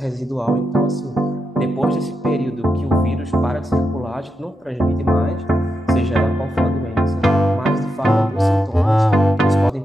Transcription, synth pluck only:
0.47 0.67 D3 medium
0.47 0.67 G3 medium
0.47 0.67 B3 medium
0.47 0.67 F4 medium
0.75 0.94 D3 medium
0.75 0.94 G3 medium
0.75 0.94 B3 medium
0.75 0.94 F4 loud
1.16 1.34 D3 medium
1.16 1.34 G3 medium
1.16 1.34 B3 medium
1.16 1.34 F4 medium
1.56 1.75 D3 medium
1.56 1.75 G3 medium
1.56 1.75 B3 medium
1.56 1.75 F4 medium
1.83 2.02 D3 medium
1.83 2.02 G3 medium
1.83 2.02 B3 medium
1.83 2.02 F4 loud
2.25 2.61 D3 medium
2.25 2.61 G3 medium
2.25 2.61 B3 medium
2.25 2.61 F4 medium
2.64 2.89 F2 medium
2.64 2.89 D3 medium
2.64 2.89 A3 medium
2.64 2.89 C4 medium
2.64 2.89 F4 medium
2.91 3.10 F2 medium
2.91 3.10 D3 medium
2.91 3.10 A3 medium
2.91 3.10 C4 medium
2.91 3.10 F4 loud
3.33 3.50 F2 medium
3.33 3.50 D3 medium
3.33 3.50 A3 medium
3.33 3.50 C4 medium
3.33 3.50 F4 medium
3.72 3.91 F2 medium
3.72 3.91 D3 medium
3.72 3.91 A3 medium
3.72 3.91 C4 medium
3.72 3.91 F4 medium
4.80 4.99 F2 medium
4.80 4.99 D3 medium
4.80 4.99 A3 medium
4.80 4.99 C4 medium
4.80 4.99 F4 medium
5.07 5.26 F2 medium
5.07 5.26 D3 medium
5.07 5.26 A3 medium
5.07 5.26 C4 medium
5.07 5.26 F4 loud
5.49 5.66 F2 medium
5.49 5.66 D3 medium
5.49 5.66 A3 medium
5.49 5.66 C4 medium
5.49 5.66 F4 medium
5.88 6.07 F2 medium
5.88 6.07 D3 medium
5.88 6.07 A3 medium
5.88 6.07 C4 medium
5.88 6.08 F4 medium
6.15 6.34 F2 medium
6.15 6.34 D3 medium
6.15 6.34 A3 medium
6.15 6.34 C4 medium
6.15 6.35 F4 loud
6.57 6.94 F2 medium
6.57 6.94 D3 medium
6.57 6.94 A3 medium
6.57 6.94 C4 medium
6.57 6.94 F4 medium
6.97 7.22 F2 medium
6.97 7.22 D3 medium
6.97 7.22 A3 medium
6.97 7.22 C4 medium
6.97 7.22 F4 medium
7.23 7.42 D3 loud
7.23 7.42 G3 medium
7.23 7.43 B3 medium
7.23 7.43 F4 loud
7.65 7.82 D3 medium
7.65 7.83 G3 medium
7.65 7.83 B3 medium
7.65 7.83 F4 medium
8.04 8.23 D3 medium
8.04 8.24 G3 medium
8.04 8.24 B3 medium
8.04 8.24 F4 medium
9.12 9.31 D3 medium
9.12 9.32 G3 medium
9.12 9.32 B3 medium
9.12 9.32 F4 medium
9.39 9.58 D3 loud
9.39 9.59 G3 medium
9.39 9.59 B3 medium
9.39 9.59 F4 loud

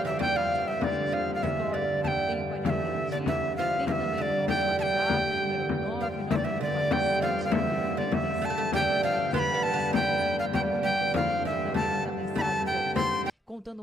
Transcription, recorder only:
0.06 0.20 E5 medium
0.21 0.38 G5 loud
0.36 0.69 F5 medium
0.68 0.85 E5 medium
0.84 1.15 D5 medium
1.13 1.34 F5 medium
1.34 1.44 F5 medium
1.43 1.75 E5 medium
1.73 2.03 D5 medium
2.04 2.32 G5 medium
2.04 2.09 A5 medium
2.66 3.08 E5 medium
2.66 2.71 F5 medium
3.12 3.18 D5 medium
3.28 3.55 E5 medium
3.57 3.85 F5 medium
3.87 3.93 F5 medium
3.92 4.17 E5 medium
4.17 4.23 E5 medium
4.22 4.48 D5 medium
4.49 4.77 G5 medium
4.80 5.66 G5 medium
4.80 4.84 A5 medium
6.01 6.08 F5 medium
6.31 6.37 E5 medium
6.37 6.46 D5 medium
6.44 6.61 E5 medium
6.62 6.94 D5 medium
6.92 7.22 G5 medium
7.22 7.44 F5 medium
7.44 7.54 F5 medium
7.52 8.00 E5 loud
7.98 8.16 D5 medium
8.14 8.47 E5 medium
8.45 8.74 A5 medium
8.74 9.02 G5 loud
9.04 9.32 F5 loud
9.34 9.40 C6 medium
9.39 9.65 B5 medium
9.63 9.94 A5 medium
9.94 10.36 G5 medium
10.39 10.45 F5 medium
10.54 10.61 G5 medium
10.84 11.12 G5 medium
11.16 11.43 F5 medium
11.46 11.73 E5 medium
11.76 12.03 A5 medium
12.38 12.65 A5 loud
12.38 12.42 B5 medium
12.66 12.94 G5 medium
12.96 13.24 C6 medium
13.26 13.30 G5 medium

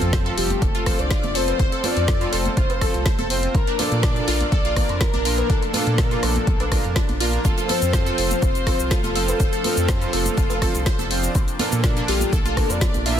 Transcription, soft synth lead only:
0.38 0.63 G4 medium
0.62 1.01 A4 loud
0.99 1.37 D5 loud
1.35 1.85 C5 loud
1.84 2.34 D5 loud
2.33 2.56 C5 loud
2.57 2.83 C5 loud
2.81 3.30 A4 medium
3.55 3.80 A#4 loud
3.79 4.51 D5 loud
4.52 5.02 D5 loud
5.01 5.51 A#4 loud
5.50 6.00 A4 loud
5.98 6.24 A#4 loud
6.23 7.20 A4 medium
7.45 7.71 A4 loud
7.69 8.42 C5 loud
8.42 8.93 C5 loud
8.91 9.39 A4 loud
9.40 9.90 A4 loud
9.89 10.15 C5 loud
10.13 11.11 A4 loud
12.08 12.31 G4 medium
12.33 12.71 A4 medium
12.70 13.05 D5 loud
13.06 13.20 E5 loud

